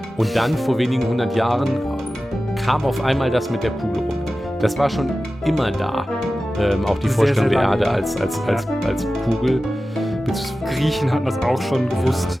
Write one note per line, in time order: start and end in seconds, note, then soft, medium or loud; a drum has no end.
0.00 0.46 E2 medium
0.00 0.14 G3 medium
0.00 0.14 G4 medium
0.00 0.15 G5 medium
0.00 high conga soft
0.00 high timbale medium
0.00 claves medium
0.20 0.51 G3 medium
0.20 0.47 A#3 medium
0.20 0.51 A#3 medium
0.20 0.47 A#4 medium
0.20 0.47 D5 medium
0.20 high conga soft
0.20 high timbale medium
0.36 high conga medium
0.36 high timbale medium
0.36 low timbale medium
0.36 claves medium
0.52 0.98 A#2 medium
0.52 0.79 A#2 medium
0.52 0.84 A3 medium
0.52 0.84 C4 medium
0.52 0.80 G4 medium
0.52 0.80 D5 medium
0.52 high conga soft
0.52 high timbale medium
0.69 high conga soft
0.85 1.17 G3 medium
0.85 1.12 A#3 medium
0.85 1.16 A#3 medium
0.85 1.12 A#4 medium
0.85 1.12 D5 medium
0.85 high conga soft
0.85 high timbale medium
1.01 1.77 G2 medium
1.01 high conga soft
1.01 high timbale medium
1.01 low timbale medium
1.01 claves medium
1.17 1.32 G3 medium
1.17 1.49 G3 medium
1.17 1.48 A#3 medium
1.17 1.32 G4 medium
1.17 1.32 G5 medium
1.17 high conga soft
1.34 1.61 G3 medium
1.34 1.61 G4 medium
1.34 1.61 G5 medium
1.34 high conga soft
1.34 high timbale medium
1.49 2.12 A#3 medium
1.49 2.12 D4 medium
1.49 high conga soft
1.49 high timbale medium
1.66 1.80 A#3 medium
1.66 1.80 A#4 medium
1.66 1.80 D5 medium
1.66 high conga medium
1.66 high timbale medium
1.66 low timbale medium
1.66 claves medium
1.82 2.13 D2 medium
1.82 2.10 G3 medium
1.82 2.10 G4 medium
1.82 2.10 G5 medium
1.82 high conga soft
1.99 high conga soft
1.99 high timbale medium
2.15 2.30 A#1 medium
2.15 2.29 A#3 medium
2.15 2.29 A#4 medium
2.15 2.29 D5 medium
2.15 high conga soft
2.15 high timbale medium
2.15 claves medium
2.31 3.07 A1 medium
2.31 2.45 G3 medium
2.31 2.45 G4 medium
2.31 2.45 G5 medium
2.31 high conga medium
2.31 low timbale medium
2.47 2.74 G3 medium
2.47 2.74 G4 medium
2.47 2.75 G5 medium
2.47 high conga medium
2.64 high conga soft
2.64 high timbale medium
2.64 claves medium
2.80 3.12 E3 medium
2.80 3.12 G3 loud
2.80 3.07 C#4 medium
2.80 3.07 C#5 medium
2.80 3.08 E5 medium
2.80 high conga soft
2.80 high timbale medium
2.96 high conga loud
2.96 high timbale medium
2.96 low timbale medium
2.96 claves medium
3.12 3.58 E2 medium
3.12 3.44 A3 loud
3.12 3.40 C#4 medium
3.12 3.44 F4 medium
3.12 3.40 C#5 medium
3.12 3.40 E5 medium
3.12 high conga soft
3.12 high timbale medium
3.29 high conga soft
3.45 3.77 E3 medium
3.45 3.77 G3 loud
3.45 3.72 C#4 medium
3.45 3.73 C#5 medium
3.45 3.73 E5 medium
3.45 high conga soft
3.45 high timbale medium
3.62 4.38 D2 medium
3.62 high conga soft
3.62 high timbale medium
3.62 low timbale medium
3.62 claves medium
3.78 4.89 D3 medium
3.78 3.92 F3 medium
3.78 4.89 F3 medium
3.78 3.92 F4 medium
3.78 3.92 F5 medium
3.78 high conga soft
3.94 4.21 F3 medium
3.94 4.22 F4 medium
3.94 4.22 F5 medium
3.94 high conga soft
3.94 high timbale medium
4.10 high conga soft
4.10 high timbale medium
4.27 4.41 A3 medium
4.27 4.41 A4 medium
4.27 4.41 C5 medium
4.27 high conga medium
4.27 high timbale medium
4.27 low timbale medium
4.27 claves medium
4.43 4.73 F2 medium
4.43 4.70 F3 medium
4.43 4.70 F4 medium
4.43 4.71 F5 medium
4.43 high conga soft
4.59 high conga soft
4.59 high timbale medium
4.75 4.91 D2 medium
4.75 4.89 A3 medium
4.75 4.90 A4 medium
4.75 4.90 C5 medium
4.75 high conga soft
4.75 low timbale medium
4.75 claves medium
4.91 5.67 C2 medium
4.91 5.06 F3 medium
4.91 5.06 F4 medium
4.91 5.06 F5 medium
4.91 high conga medium
4.91 low timbale medium
5.08 5.22 E3 medium
5.08 5.22 E4 medium
5.08 5.22 E5 medium
5.08 high conga medium
5.08 low timbale medium
5.25 high timbale medium
5.25 claves medium
5.41 5.68 E3 medium
5.41 5.50 E3 medium
5.41 5.49 G3 medium
5.41 5.68 E4 medium
5.41 5.68 E5 medium
5.41 high conga soft
5.57 5.89 E3 medium
5.57 5.89 G3 medium
5.57 high conga medium
5.57 high timbale loud
5.57 claves medium
5.73 6.19 G2 medium
5.73 6.00 C4 medium
5.73 6.01 C5 medium
5.73 6.01 C6 medium
5.73 high conga soft
5.73 high timbale medium
5.89 5.99 G3 medium
5.89 5.98 C4 loud
5.89 high conga soft
6.06 6.38 G3 medium
6.06 6.37 A#3 loud
6.06 6.33 E4 medium
6.06 6.33 E5 medium
6.06 6.33 E6 medium
6.06 high conga soft
6.21 6.98 D2 medium
6.21 high conga medium
6.21 high timbale medium
6.21 low timbale medium
6.21 claves medium
6.38 6.89 F3 medium
6.38 6.52 A3 medium
6.38 6.88 A3 medium
6.38 6.52 A4 medium
6.38 6.53 A5 medium
6.38 high conga medium
6.55 6.68 F3 medium
6.55 6.69 F4 medium
6.55 6.69 F5 medium
6.55 high conga soft
6.55 high timbale medium
6.71 6.98 A3 medium
6.71 6.98 A4 medium
6.71 6.98 A5 medium
6.71 high conga soft
6.71 high timbale medium
6.87 high conga loud
6.87 high timbale medium
6.87 claves medium
7.03 7.49 A1 medium
7.03 7.30 D4 medium
7.03 7.31 D5 medium
7.03 7.31 D6 medium
7.03 high timbale medium
7.19 high conga soft
7.19 high timbale medium
7.36 7.63 F3 medium
7.36 7.63 F4 medium
7.36 7.63 F5 medium
7.36 high conga soft
7.36 high timbale loud
7.36 claves medium
7.52 8.28 E1 medium
7.52 high conga medium
7.52 low timbale medium
7.68 7.96 G#3 medium
7.68 7.96 G#4 medium
7.68 7.96 G#5 medium
7.68 high conga medium
7.85 high conga soft
7.85 high timbale medium
7.85 claves medium
8.01 8.28 E3 medium
8.01 8.10 G#3 medium
8.01 8.10 B3 medium
8.01 8.28 E4 medium
8.01 8.28 E5 medium
8.01 high conga soft
8.17 8.49 G#3 medium
8.17 8.49 B3 loud
8.17 high conga loud
8.17 high timbale medium
8.17 claves medium
8.33 8.79 G#1 medium
8.33 8.61 B3 medium
8.33 8.61 B4 medium
8.33 8.61 B5 medium
8.33 high conga soft
8.33 high timbale medium
8.50 8.59 B3 medium
8.50 8.58 E4 loud
8.50 high conga soft
8.66 8.98 B3 medium
8.66 8.97 D4 loud
8.66 8.93 E4 medium
8.66 8.93 E5 medium
8.66 8.93 E6 medium
8.66 high conga soft
8.82 9.58 A1 medium
8.82 high conga medium
8.82 high timbale medium
8.82 claves medium
8.98 9.12 A3 medium
8.98 9.45 A3 medium
8.98 9.45 C#4 medium
8.98 9.12 A4 medium
8.98 9.12 A5 medium
8.98 high conga medium
9.14 9.28 E3 medium
9.14 9.28 E4 medium
9.14 9.28 E5 medium
9.14 high conga soft
9.14 high timbale medium
9.31 9.57 A3 medium
9.31 9.58 A4 medium
9.31 9.58 A5 medium
9.31 high conga soft
9.31 high timbale medium
9.47 high conga loud
9.47 high timbale medium
9.47 claves medium
9.63 10.09 A2 medium
9.63 9.90 C#4 medium
9.63 9.90 C#5 medium
9.63 9.90 C#6 medium
9.63 high timbale medium
9.80 high conga soft
9.95 10.22 E3 medium
9.95 10.22 E4 medium
9.95 10.23 E5 medium
9.95 high conga soft
9.95 low timbale loud
9.95 claves medium
10.12 10.88 C2 medium
10.12 high conga medium
10.28 10.55 G3 medium
10.28 10.55 G4 medium
10.28 10.55 G5 medium
10.28 high conga medium
10.28 low timbale medium
10.44 high conga soft
10.44 high timbale loud
10.44 claves medium
10.60 10.88 E3 medium
10.60 10.70 F3 medium
10.60 10.69 A3 medium
10.60 10.88 E4 medium
10.60 10.88 E5 medium
10.60 high conga soft
10.76 11.09 E3 medium
10.76 11.08 A3 loud
10.76 high conga medium
10.76 high timbale loud
10.76 claves medium
10.93 11.38 G2 medium
10.93 11.20 A3 medium
10.93 11.20 A4 medium
10.93 11.20 A5 medium
10.93 high conga soft
10.93 high timbale medium
11.09 11.18 A3 medium
11.09 11.18 D4 loud
11.09 high conga soft
11.25 11.57 A3 medium
11.25 11.57 C4 loud
11.25 11.53 E4 medium
11.25 11.53 E5 medium
11.25 11.53 E6 medium
11.25 high conga soft
11.41 12.17 G2 medium
11.41 high conga medium
11.41 high timbale medium
11.41 claves medium
11.58 11.72 G3 medium
11.58 11.75 G3 medium
11.58 11.74 A#3 medium
11.58 11.72 G4 medium
11.58 11.72 G5 medium
11.58 high conga medium
11.75 11.88 D3 medium
11.75 11.88 D4 medium
11.75 11.88 D5 medium
11.75 high timbale medium
11.90 12.00 F3 medium
11.90 12.17 G3 medium
11.90 12.00 A3 medium
11.90 12.17 G4 medium
11.90 12.17 G5 medium
11.90 high conga soft
11.90 high timbale medium
12.06 12.34 D3 medium
12.06 12.34 A3 loud
12.06 high conga loud
12.06 high timbale medium
12.06 claves medium
12.22 12.34 D2 medium
12.22 12.34 A3 medium
12.22 12.34 A4 medium
12.22 12.34 A5 medium
12.22 high timbale medium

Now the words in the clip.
Und dann vor wenigen hundert Jahren äh, kam auf einmal das mit der Kugel rum. Das war schon immer da. Ähm, auch die sehr, Vorstellung sehr lange, der Erde ja. als, als, als, ja. als Kugel. Griechen hatten das auch schon gewusst.